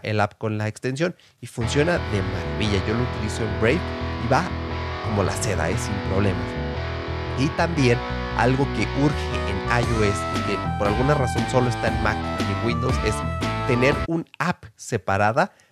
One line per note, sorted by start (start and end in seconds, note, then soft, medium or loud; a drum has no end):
1.61 1.85 E1 medium
1.61 2.63 E2 medium
1.61 2.64 B2 medium
1.61 2.66 E3 medium
1.96 2.09 E1 medium
2.14 2.37 A1 medium
2.45 2.59 D2 medium
2.63 2.89 E1 medium
2.63 3.65 E2 medium
2.63 3.66 B2 medium
2.63 3.69 E3 medium
2.98 3.11 E1 medium
3.17 3.40 E1 medium
3.49 3.62 E1 medium
3.65 3.91 E1 medium
3.65 4.68 E2 medium
3.65 4.69 B2 medium
3.69 4.72 E3 medium
4.01 4.14 E1 medium
4.19 4.42 E1 medium
4.51 4.65 E1 medium
4.69 4.93 E1 medium
4.69 5.69 E2 medium
4.69 5.71 B2 medium
4.69 5.73 E3 medium
5.04 5.17 G1 medium
5.24 5.46 G1 medium
5.54 5.68 E1 medium
5.71 5.96 E1 medium
5.71 6.72 E2 medium
5.71 6.74 B2 medium
5.71 6.75 E3 medium
6.04 6.18 E1 medium
6.24 6.47 A1 medium
6.56 6.70 D2 medium
6.73 6.98 E1 medium
6.73 7.76 E2 medium
6.73 7.76 B2 medium
6.73 7.78 E3 medium
7.08 7.22 E1 medium
7.26 7.50 E1 medium
7.58 7.77 E1 medium
7.77 8.01 B1 medium
7.77 8.78 B2 medium
7.77 8.80 F#3 medium
7.77 8.81 B3 medium
8.10 8.24 B1 medium
8.31 8.53 B1 medium
8.61 8.75 B1 medium
8.80 9.04 B1 medium
8.80 9.81 B2 medium
8.80 9.82 F#3 medium
8.80 9.83 B3 medium
9.13 9.27 D#2 medium
9.32 9.55 D#2 medium
9.32 9.47 D#5 medium
9.65 9.78 B1 medium
9.65 9.75 D5 medium
9.83 10.31 E1 medium
9.83 10.34 E2 medium
9.83 kick medium
9.83 open hi-hat soft
9.83 crash medium
9.87 10.68 E5 medium
10.33 10.63 G1 medium
10.33 10.65 G2 medium
10.33 snare loud
10.33 open hi-hat soft
10.65 10.84 E1 medium
10.65 10.81 E2 medium
10.65 11.68 G5 medium
10.85 11.15 D2 medium
10.85 11.16 D3 medium
10.85 kick medium
10.85 open hi-hat soft
11.16 11.36 E1 medium
11.16 11.32 E2 medium
11.36 11.84 A1 medium
11.36 11.87 A2 loud
11.36 snare medium
11.36 open hi-hat soft
11.68 12.24 G5 loud
11.87 12.35 E1 medium
11.87 12.37 E2 loud
11.87 kick medium
11.87 open hi-hat soft
12.22 12.74 E5 medium
12.37 12.69 G1 medium
12.37 12.68 G2 loud
12.37 snare loud
12.37 open hi-hat soft
12.69 12.88 E1 medium
12.69 12.85 E2 medium
12.69 12.89 D5 medium
12.88 13.19 D2 medium
12.88 13.20 D3 loud
12.88 13.37 E5 medium
12.88 kick loud
12.88 open hi-hat soft
13.21 13.40 E1 medium
13.21 13.37 E2 medium
13.41 13.88 A1 medium
13.41 13.92 A2 loud
13.41 13.76 E5 medium
13.41 snare medium
13.41 open hi-hat soft
13.75 13.93 D5 medium
13.91 14.07 E1 medium
13.91 14.07 E2 loud
13.91 14.07 E5 medium
13.91 kick medium
13.91 open hi-hat soft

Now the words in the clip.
el app con la extensión y funciona de maravilla. Yo lo utilizo en Brave y va como la seda, ¿eh? sin problemas. Y también algo que urge en iOS y que por alguna razón solo está en Mac y en Windows es tener un app separada